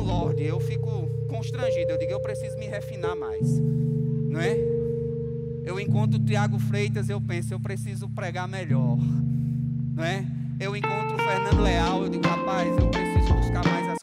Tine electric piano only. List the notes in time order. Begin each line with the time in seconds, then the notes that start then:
Already playing: D#3 G3 A#3 D4
0.22 A#2 D3 A4 A#4
1.62 C5
3.03 A4
3.40 C3 D#3 A#3
4.45 A#4
5.87 A#2 D3 A3
8.69 C3 D#3 A#3
11.51 F3 A3 C4 D4
11.86 F3 A#3 C4 E4
11.96 F4
12.56 F3 A3 C4 D4